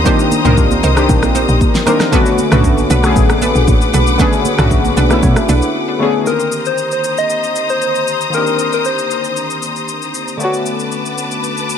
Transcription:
Already playing: D3 D#3 A#3 C4 D4 F4 G4 A#4 C5 A#5 D#6
0.04 D#3 A#3 C4 D4 D#4 G4 A#4 C5, kick, low conga, shaker
0.19 shaker
0.32 high conga, shaker
0.44 C2 D3 A#3 C4 D4 D#4 A#4 C5, mid tom, shaker
0.50 D#3
0.57 kick, shaker
0.71 high conga, shaker
0.83 C2 D#4 A#4 C5, high conga, shaker
0.95 D#3 A#3 C4 D4 G4, cross-stick, shaker
1.09 A#1, kick, low conga, shaker
1.23 cross-stick, high conga, shaker
1.35 D#4 A#4 C5, high conga, shaker
1.49 A#1, shaker
1.61 kick, high conga, shaker
1.75 snare, shaker
1.86 D#3 A#3 C4 D4 D#4 A#4 C5, cross-stick, high conga, low conga, shaker
2.00 cross-stick, snare, shaker
2.11 D3 A3 B3 C#4 D4 F#4 A4 B4 F#5 D6, kick, low conga, shaker
2.26 shaker
2.38 high conga, shaker
2.50 B1 D3 A3 B3 C#4 D4 F#4 A4 B4, cross-stick, mid tom, shaker
2.64 kick, shaker
2.77 high conga, shaker
2.90 B1 D4 A4 B4, high conga, shaker
3.03 D3 A3 B3 C#4 G#4, cross-stick, shaker
3.16 A1, kick, low conga, shaker
3.30 cross-stick, high conga, shaker
3.42 D4 A4 B4, high conga, shaker
3.55 A#1, shaker
3.68 A1, kick, high conga, shaker
3.81 shaker
3.93 B1 D4 A4 B4, high conga, low conga, shaker
4.07 shaker
4.18 D3 A3 B3 C#4 D4 G#4 A4 B4, kick, low conga, shaker
4.33 shaker
4.45 high conga, shaker
4.57 B1 D3 A3 B3 C#4 D4 F#4 A4 B4, cross-stick, mid tom, shaker
4.71 kick, shaker
4.85 high conga, shaker
4.97 B1 D4 A4 B4, high conga, shaker
5.09 D3 A3 B3 C#4 E4, cross-stick, shaker
5.22 B2, kick, low conga, shaker
5.36 cross-stick, high conga, shaker
5.49 B1 D4 A4 B4, high conga, shaker
5.62 shaker
5.99 D3 A3 B3 C#4 G#4
6.23 D#3 A#3 C4 A#4 C5 A#5 D#6, shaker
6.29 D3 G4
6.40 shaker
6.52 shaker
6.65 C5, shaker
6.78 shaker
6.92 C5, shaker
7.04 shaker
7.17 D#5, shaker
7.30 D#5, shaker
7.44 shaker
7.56 shaker
7.69 C5, shaker
7.82 shaker
7.95 shaker
8.08 shaker
8.21 shaker
8.30 D#3 A#3 C4, shaker
8.34 D4 G4 A#4
8.47 shaker
8.59 shaker
8.73 A#4, shaker
8.85 C5, shaker
8.98 shaker
9.11 shaker
9.24 shaker
9.37 shaker
9.50 shaker
9.63 shaker
9.76 shaker
9.89 shaker
10.02 shaker
10.14 shaker
10.28 shaker
10.37 D3 A3 B3 B4 A5 D6, shaker
10.43 C#4 F#4
10.54 shaker
10.66 shaker
10.79 shaker
10.92 shaker
11.06 shaker
11.18 shaker
11.31 shaker
11.44 shaker
11.57 shaker
11.70 shaker

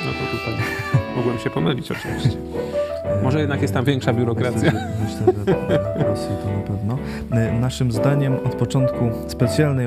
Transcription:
Already playing: G4 E5
0.10 E2 E3 B3 D4 G4
0.43 B3 D4 E4 G4
0.59 E3 B3 D4 G4 D5
0.91 A3 C#4 E4 F#4 C#5
1.07 A1 C#3 E3 A3 C#4 F#4
1.56 C#3 E3 A3 C#4 F#4
2.05 D2 D3 E3 F#3 A3 B3 D4 F#4 B4
2.52 E2 D3 F#3 A3 D4 F#4 A#4 B4
2.57 B4
2.73 D5
2.90 E5
3.04 F#2 D3 F#3 A3 D4 F#4 B4 D5
3.52 A2 D3 F#3 A3 D4 F#4 B4
4.02 G2 G3 B3 E4 G4
4.35 E3 A3 B3
4.51 F#2 G3 B3 E4 G4
4.99 E2 G3 B3 E4 G4
5.48 C#2 G3 B3 E4 G4 B4
5.69 D5
5.85 E5
5.97 D2 D3 E3 F#3 A3 B3 D4 F#4 B4
6.01 D5
6.46 B1 D3 F#3 A3 D4 F#4 B4
6.81 B1
6.96 C#2 D3 F#3 A3 D4 F#4 B4
7.32 E5
7.45 D2 D3 F#3 A3 D4 F#4 B4
7.93 A1 C3 E3 G3 B3 C4 E4 A4 D5
8.26 A#4
8.31 B4
8.44 C2 E3 G3 C4 E4 A4
8.79 D5
8.92 D2 D3 E3 F#3 A3 B3 D4 F#4 B4
9.39 F#2 D3 F#3 A3 D4 F#4 B4 D#5
9.44 E5

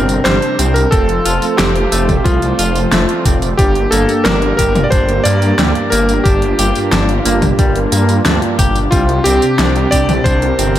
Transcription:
Already playing: G1 C3 G3 C4 D4 G4 A#4
0.09 closed hi-hat, tambourine
0.24 G1 C3 G3 C4 D4 G4 C5, snare, closed hi-hat, tambourine
0.42 closed hi-hat
0.59 C2 C4, closed hi-hat, tambourine
0.74 A#4, closed hi-hat, tambourine
0.91 F1 F3 A3 C4 F4 A4 C5, kick, closed hi-hat, tambourine
1.09 closed hi-hat
1.25 F1 F4, closed hi-hat, tambourine
1.42 A3 C4 F4 A4, closed hi-hat, tambourine
1.57 F1 C4 G4, snare, closed hi-hat, tambourine
1.76 closed hi-hat
1.92 F1 A3 C4 F4 A4, closed hi-hat, tambourine
2.09 kick, closed hi-hat, mid tom, tambourine
2.17 G4
2.24 C2 F3 F4, kick, closed hi-hat, tambourine
2.42 A3 C4 F4 D5, closed hi-hat, tambourine
2.59 F1 F4, closed hi-hat, tambourine
2.75 A3 C4 F4 C5, closed hi-hat, tambourine
2.92 F1 A3, snare, closed hi-hat, tambourine
3.09 A3 C4 F4 D5, closed hi-hat
3.26 F1 C4, kick, closed hi-hat, mid tom, tambourine
3.42 closed hi-hat, tambourine
3.57 G1 G2 G3 A#3 D4 G4, kick, closed hi-hat, tambourine
3.75 closed hi-hat
3.91 G1 A#3 A4, closed hi-hat, tambourine
4.09 G2 G3 A#3 D4 G4, closed hi-hat, tambourine
4.24 G1 D4 A#4, snare, closed hi-hat, tambourine
4.42 closed hi-hat
4.57 G1 G2 G3 A#3 D4 G4 A#4, kick, closed hi-hat, tambourine
4.75 closed hi-hat, mid tom, tambourine
4.84 D5
4.91 G1 D4 C5, kick, closed hi-hat, tambourine
5.09 G2 G3 A#3 D4 A#4, closed hi-hat
5.24 G2 A#3 D5, closed hi-hat, tambourine
5.42 closed hi-hat, tambourine
5.59 D2 G2 G3 A#3 D4 G4, snare, closed hi-hat, tambourine
5.75 closed hi-hat
5.90 G1 A#3 A#4, closed hi-hat, tambourine
6.09 closed hi-hat, tambourine
6.24 G1 G2 G3 A#3 D4 F4 G4, kick, closed hi-hat, tambourine
6.42 closed hi-hat
6.59 G1 G4, closed hi-hat, tambourine
6.75 G2 G3 A#3 D4 G4, closed hi-hat, tambourine
6.92 G1 D4, snare, closed hi-hat, tambourine
7.09 closed hi-hat
7.25 G1 G2 G3 A#3 D4 G4, closed hi-hat, tambourine
7.42 kick, closed hi-hat, mid tom, tambourine
7.59 G1 G3, kick, closed hi-hat, tambourine
7.76 G2 G3 A#3 D4 A#4, closed hi-hat
7.92 G2 A#3, closed hi-hat, tambourine
8.09 closed hi-hat, tambourine
8.25 D2 G2 G3 A#3 D4 G4, snare, closed hi-hat, tambourine
8.42 closed hi-hat
8.59 G1 G4, kick, closed hi-hat, mid tom, tambourine
8.76 closed hi-hat, tambourine
8.91 C2 C3 G3 C4 D4 F4 G4, kick, closed hi-hat, tambourine
9.09 closed hi-hat
9.24 C2 C4 G4, closed hi-hat, tambourine
9.42 C3 G3 C4 D4 G4, closed hi-hat, tambourine
9.59 C2 D4, snare, closed hi-hat, tambourine
9.76 closed hi-hat
9.91 C2 C3 G3 C4 D4 G4 D5, kick, closed hi-hat, tambourine
10.09 closed hi-hat, mid tom, tambourine
10.24 C2 D4 C5, kick, closed hi-hat, tambourine
10.42 C3 G3 C4 D4 A#4, closed hi-hat
10.59 G1 C4, closed hi-hat, tambourine

